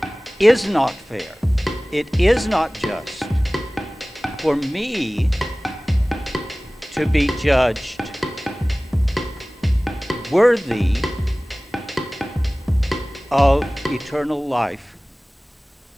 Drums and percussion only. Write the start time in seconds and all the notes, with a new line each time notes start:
0.03 cross-stick
0.26 closed hi-hat
0.41 closed hi-hat
0.49 cross-stick
0.64 closed hi-hat
0.88 closed hi-hat
1.20 closed hi-hat
1.43 kick
1.58 closed hi-hat
1.67 cross-stick, closed hi-hat
2.13 kick, closed hi-hat
2.28 closed hi-hat
2.37 cross-stick
2.51 closed hi-hat
2.75 closed hi-hat
2.84 cross-stick
3.07 closed hi-hat
3.22 cross-stick
3.30 kick
3.45 closed hi-hat
3.54 cross-stick, closed hi-hat
3.77 cross-stick
4.01 closed hi-hat
4.15 closed hi-hat
4.24 cross-stick
4.39 closed hi-hat
4.62 closed hi-hat
4.94 closed hi-hat
5.18 kick
5.32 closed hi-hat
5.41 cross-stick, closed hi-hat
5.65 cross-stick, closed hi-hat
5.88 kick, closed hi-hat
6.11 cross-stick
6.26 closed hi-hat
6.35 cross-stick
6.50 closed hi-hat
6.82 closed hi-hat
6.97 cross-stick
7.05 kick
7.20 closed hi-hat
7.29 cross-stick, closed hi-hat
7.44 kick
7.52 closed hi-hat
7.76 closed hi-hat
7.99 cross-stick
8.14 closed hi-hat
8.23 cross-stick
8.38 closed hi-hat
8.46 cross-stick
8.61 kick
8.70 closed hi-hat
8.93 kick
9.08 closed hi-hat
9.17 cross-stick, closed hi-hat
9.40 closed hi-hat
9.63 kick, closed hi-hat
9.87 cross-stick
10.02 closed hi-hat
10.10 cross-stick
10.25 closed hi-hat
10.57 closed hi-hat
10.71 cross-stick
10.80 kick
10.95 closed hi-hat
11.04 cross-stick, closed hi-hat
11.19 kick
11.27 closed hi-hat
11.50 closed hi-hat
11.74 cross-stick
11.89 closed hi-hat
11.97 cross-stick
12.12 closed hi-hat
12.21 cross-stick
12.36 kick
12.44 closed hi-hat
12.68 kick
12.83 closed hi-hat
12.92 cross-stick, closed hi-hat
13.15 closed hi-hat
13.38 kick, closed hi-hat
13.62 cross-stick
13.77 closed hi-hat
13.85 cross-stick
14.00 closed hi-hat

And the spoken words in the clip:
is not fair, it is not just for me to be judged worthy of eternal life,